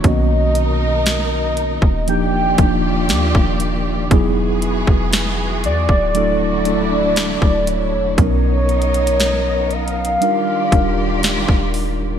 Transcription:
<<
  \new Staff \with { instrumentName = "Soft synth lead" } { \time 4/4 \key b \major \tempo 4 = 59 dis''2 g''4. r8 | r4. d''2 cis''8~ | cis''4. f''2 r8 | }
  \new Staff \with { instrumentName = "String section" } { \time 4/4 \key b \major <b, dis' ais'>2 <dis eis' g' d''>2 | <e b fis' gis'>2 <d d' e'>2 | <b dis' ais'>2 <dis eis' g' d''>2 | }
  \new Staff \with { instrumentName = "Tine electric piano" } { \time 4/4 \key b \major <dis ais b cis' fis'>2 <eis ais d' dis' g'>8 <eis ais d' dis' eis'>4. | <fis b dis' e' gis'>2 <fis a d' e' a'>8 <fis a d' e' a'>4. | <fis b cis' dis' ais'>2 <g d' dis' eis' ais'>8 <g d' dis' eis' ais'>4. | }
  \new Staff \with { instrumentName = "808-style bass" } { \clef bass \time 4/4 \key b \major b,,4.~ b,,16 dis,,8. dis,,8 dis,16 dis,,8. | e,,8. e,,8. e,16 d,,4. d,,8 e,,16 | b,,2 r8 dis,,8. dis,,8. | }
  \new DrumStaff \with { instrumentName = "Drums" } \drummode { \time 4/4 <hh bd>8 hh8 <hh sn>8 hh16 bd16 hh8 <hh bd>8 <hh sn>16 bd16 hh8 | <hh bd>8 hh16 bd16 <hh sn>8 hh16 bd16 hh8 hh8 <hh sn>16 bd16 hh8 | <hh bd>8 hh32 hh32 hh32 hh32 \tuplet 3/2 { <hh sn>16 r16 r16 hh16 hh16 hh16 } hh8 <hh bd>8 <hh sn>16 bd16 hho8 | }
>>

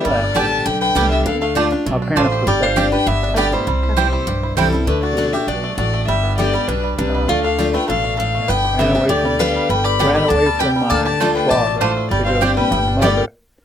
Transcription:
<<
  \new Staff \with { instrumentName = "Fiddle" } { \time 4/4 \key g \mixolydian \tempo 4 = 199 d''4 a''4 g''8 g''4 e''8 | f''8 f''4 r4. c''4 | d''8 f''4 g''8 e''4 d''8 c''8~ | c''2. a'4 |
b'8 d''4 e''8 d''4 d''4 | e''4 d''4 b'4 b'4 | d''8 f''4 g''8 f''4 f''4 | g''4 e''4 d''4 f''4 |
g''8 b''4 b''8 a''4 g''4 | a''8 a''4 g''8 a''4 c''4 | d''8 f''4 g''4. d''4 | }
  \new Staff \with { instrumentName = "Mandolin" } { \time 4/4 \key g \mixolydian r4 <b g' d'' g''>8 r4. <b g' d'' g''>8 r8 | r4 <a f' d'' a''>8 r4. <a f' d'' a''>8 r8 | r4 <c' g' d'' g''>8 r4. <b g' d'' g''>8 r8 | r4 <c' e' c'' g''>8 r4. <c' e' c'' g''>8 r8 |
r1 | r1 | r1 | r1 |
r4 <b g' d'' g''>8 r4. <b g' d'' g''>8 r8 | r4 <a f' d'' a''>8 r4. <a f' d'' a''>8 r8 | r4 <c' g' d'' g''>8 r4. <b g' d'' g''>8 r8 | }
  \new Staff \with { instrumentName = "Resonator guitar played with a steel bar" } { \time 4/4 \key g \mixolydian g'4 d''4 b'8 b'4 g'8 | a'8 a'4 r4. f'4 | g'8 c''4 b'8 g'4 g'8 e'8~ | e'2. c'4 |
d'8 fis'4 g'8 fis'4 fis'4 | g'4 g'4 d'4 d'4 | f'8 a'4 b'8 a'4 a'4 | b'4 g'4 g'4 b'4 |
b'8 d''4 d''8 d''4 b'4 | d''8 d''4 b'8 d''4 f'4 | g'8 c''4 b'4. g'4 | }
  \new Staff \with { instrumentName = "Five-string banjo" } { \time 4/4 \key g \mixolydian <g b g'>8 d'8 g'8 d'8 g'8 d'8 g8 d'8 | d'8 a8 g'8 d'8 a8 d'8 a8 g'8 | g8 d'8 g'8 d'8 b8 d'8 b8 g8 | g8 e'8 g'8 e'8 g'8 e'8 g8 e'8 |
a8 d'8 d'8 d'8 d'8 a8 d'8 a8 | g8 b8 g'8 g8 d'8 g8 d'8 g8 | a8 d'8 g'8 a8 d'8 a8 d'8 a8 | b8 g'8 b8 d'8 g'8 g8 d'8 g8 |
g8 g'8 d'8 g'8 d'8 g8 g'8 g8 | d'8 g'8 d'8 d'8 g'8 a8 d'8 a8 | g8 c'8 g'8 g8 g8 d'8 b8 g'8 | }
  \new Staff \with { instrumentName = "Steel-string acoustic guitar" } { \clef bass \time 4/4 \key g \mixolydian << { r4 <d g b g'>4 r4 <d g b g'>4 | r4 <d a d' f'>8 <d' f'>8 r2 | r4 <g c' d' g'>8 <d' g'>8 r4 <d g b g'>8 <b g'>8 | r4 <e g c' e'>4 r4 <e g c' e'>8 <c' e'>8 |
r4 <d a d' fis'>8 <d' fis'>8 r2 | r4 <d g b g'>8 <b g'>8 r2 | r4 <d a d' f'>8 <d' f'>8 r2 | r4 <d g b g'>8 <b g'>8 r4 <d g b g'>4 |
r4 <d g b g'>4 r2 | r4 <d a d' f'>4 r2 | r4 <g c' d' g'>4 r4 <d g b g'>4 | } \\ { g,2 d2 | d2 b,4 a,4 | g,2 g,2 | c2 g,2 |
d2 b,4 a,4 | g,2 b,4 c4 | d2 b,4 a,4 | g,2 d2 |
g,2 b,4 c4 | d2 b,4 a,4 | g,2 g,2 | } >> }
  \new Staff \with { instrumentName = "Upright bass" } { \clef bass \time 4/4 \key g \mixolydian g,,4 a,,4 b,,4 c,4 | d,2 b,,4 a,,4 | g,,2 g,,2 | c,2 b,,4 c,4 |
d,2 b,,4 a,,4 | g,,2 b,,4 c,4 | d,2 a,,2 | g,,2 d,2 |
g,,2 d,2 | d,2 a,,2 | g,,2 g,,2 | }
>>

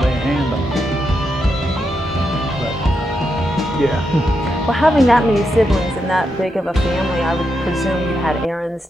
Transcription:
<<
  \new Staff \with { instrumentName = "Tonewheel organ" } { \time 4/4 \key c \mixolydian \tempo 4 = 85 <g' e'' c'''>1 | <aes' ees'' bes''>1 | <e' c'' g''>1 | }
  \new Staff \with { instrumentName = "Lead electric guitar" } { \time 4/4 \key c \mixolydian c''8 bes'8 d''4 e''8 d''4 c''8 | bes'2. r4 | c''8 r4 c''2~ c''8 | }
  \new Staff \with { instrumentName = "Overdriven electric guitar" } { \time 4/4 \key c \mixolydian <c e g c' e'>8 <e g c' e'>8 <c e g c' e'>8 <e g c' e'>16 <g c' e'>8 <g c' e'>16 <e g c' e'>16 <g c' e'>16 <c e g c' e'>8 <e g c' e'>16 <g c' e'>16 | <aes bes ees' aes'>8 <aes bes ees' aes'>8 <aes bes ees' aes'>8 <aes bes ees' aes'>16 <bes ees' aes'>8 <bes ees' aes'>16 <aes bes ees' aes'>16 <bes ees' aes'>16 <aes bes ees' aes'>8 <aes bes ees' aes'>16 <bes ees' aes'>16 | <c e g c' e'>16 r4 r16 <c e g c' e'>2~ <c e g c' e'>8 | }
  \new Staff \with { instrumentName = "Picked electric bass" } { \clef bass \time 4/4 \key c \mixolydian c,8 c,8 c,8 c,8 c,8 g,,8 c,8 g,,8 | aes,,8 aes,,8 aes,,8 aes,,8 aes,,8 ees,8 aes,,8 b,,8 | c,8 r4 c,2~ c,8 | }
  \new DrumStaff \with { instrumentName = "Drums" } \drummode { \time 4/4 <bd tomfh>8. tomfh16 sn16 toml16 <bd tomfh>8 bd16 tomfh8. tomfh16 toml8. | <bd tomfh>8 toml16 tomfh16 sn16 toml16 tomfh8 bd16 tomfh8. <sn tomfh>16 toml16 sn16 tomfh16 | <bd sn>4 r8 <cymc bd>8 r4 r4 | }
>>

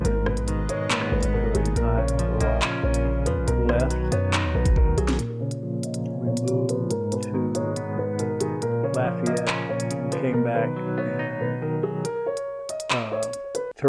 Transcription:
<<
  \new Staff \with { instrumentName = "Grand piano" } { \time 4/4 \key bes \phrygian \tempo 4 = 140 bes'8 ces''4 des''4 ces''8 bes'8 aes'8 | bes'8 des''4 ees''4 des''4 ces''8 | bes'8 b'4 des''4 b'8 bes'8 aes'8 | bes'8 des''4 ees''4 des''4 ces''8 |
bes'8 ces''4 des''4 ces''8 bes'8 aes'8 | bes'8 des''4 ees''4 des''4 ces''8 | bes'8 b'4 des''4 b'8 bes'8 aes'8 | bes'8 des''4 ees''4 des''4 ces''8 | }
  \new Staff \with { instrumentName = "Analog synth pad" } { \time 4/4 \key bes \phrygian <aes aes' ces'' ees''>1 | <des' f' bes'>1 | <dis' fis' b'>1 | <bes, bes f' des''>1 |
<aes, aes ees' ces''>1 | <bes, f des' bes'>1 | <b, fis dis' b'>1 | r1 | }
  \new Staff \with { instrumentName = "Clean electric guitar" } { \clef bass \time 4/4 \key bes \phrygian aes,8 ces8 ees8 aes8 ces'8 aes,8 ces8 ees8 | bes,8 des8 f8 bes8 des'8 bes,8 des8 f8 | b,8 dis8 fis8 b8 dis'8 b,8 dis8 fis8 | bes,8 des8 f8 bes8 des'8 bes,8 des8 f8 |
aes,8 ces8 ees8 aes8 ces'8 aes,8 ces8 ees8 | bes,8 des8 f8 bes8 des'8 bes,8 des8 f8 | b,8 dis8 fis8 b8 dis'8 b,8 dis8 fis8 | r1 | }
  \new Staff \with { instrumentName = "808-style bass" } { \clef bass \time 4/4 \key bes \phrygian aes,,8. bes,,16. aes,,16. r4 aes,,16 aes,,8. aes,,8 | bes,,4. bes,,8 r8 bes,,4 f,16 bes,,16 | b,,4. fis,8. dis,16 b,,8. dis,16 b,,8 | r1 |
r1 | r1 | r1 | r1 | }
  \new DrumStaff \with { instrumentName = "Drums" } \drummode { \time 4/4 hh8 ss16 hh16 hh8 hh8 <hc hh>16 ss8 hh16 r8 hh16 hh16 | hh8. hh16 hh8 hh8 <hc hh>8. hh16 r8 hh8 | hh8 ss16 hh16 hh8 hh8 <hc hh>8. <hh bd>16 bd8 hh16 <hh sn>16 | hh8. hh16 r8 hh16 hh16 r8. hh16 hh8 hh8 |
hh8 hh16 hh16 r8 hh8 hh4 hh8 hh8 | hh8. hh16 r8 hh16 hh16 hc8. hh16 hh8 hh8 | r4 r4 r4 r4 | hh8. hh16 r8 hh16 hh16 hc8. hh16 hh8 hh8 | }
>>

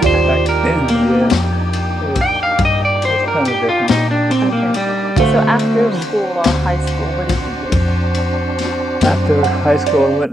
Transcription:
<<
  \new Staff \with { instrumentName = "Grand piano" } { \time 12/8 \key ees \lydian \tempo 4. = 47 << { r1. | r1 r4 fis''8 d''8 | } \\ { <f' g' d''>1. | <fis' c'' eis''>1. | } >> }
  \new Staff \with { instrumentName = "Horn section" } { \time 12/8 \key ees \lydian <d'' g''>1. | <fis' c''>1. | }
  \new Staff \with { instrumentName = "Clean electric guitar" } { \time 12/8 \key ees \lydian c''8 bes'8 bes8 r4 g''16 f''16 ees''16 d''16 c''16 bes'16 g'16 f'16 ees'16 d'16 c'16 bes16 g8 | a4 r1 r4 | }
  \new Staff \with { instrumentName = "Tonewheel organ" } { \time 12/8 \key ees \lydian <bes d' ees' g'>1. | <c' d'>1. | }
  \new Staff \with { instrumentName = "Fingered electric bass" } { \clef bass \time 12/8 \key ees \lydian ees,4. f,4. g,4. bes,4. | d4. d,4. eis,4. fis,4. | }
  \new DrumStaff \with { instrumentName = "Drums" } \drummode { \time 12/8 <bd cymr>8 cymr8 cymr8 <cymr sn>8 cymr8 <bd cymr>8 <bd cymr>8 cymr8 cymr8 <cymr sn>8 cymr8 cymr8 | <bd cymr>8 cymr8 cymr8 <cymr sn>8 cymr8 <bd cymr sn>8 <bd cymr>8 cymr8 <cymr sn>8 <cymr sn>8 cymr8 cymr8 | }
>>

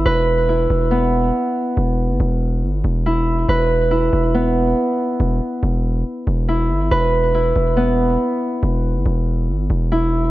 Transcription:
<<
  \new Staff \with { instrumentName = "Harp" } { \time 4/4 \key c \lydian \tempo 4 = 140 b'4 e'4 b2~ | b2. e'4 | b'4 e'4 b2~ | b2. e'4 |
b'4 e'4 b2~ | b2. e'4 | }
  \new Staff \with { instrumentName = "808-style bass" } { \clef bass \time 4/4 \key c \lydian e,,4. e,,4. r4 | e,,8. fis,,16 e,,4 g,,8 e,,4. | e,,4. e,,4. r4 | e,,8 r8 e,,4 r8 e,,4 g,,8 |
e,,4. e,,4. r4 | e,,8. fis,,16 e,,4 g,,8 e,,4. | }
>>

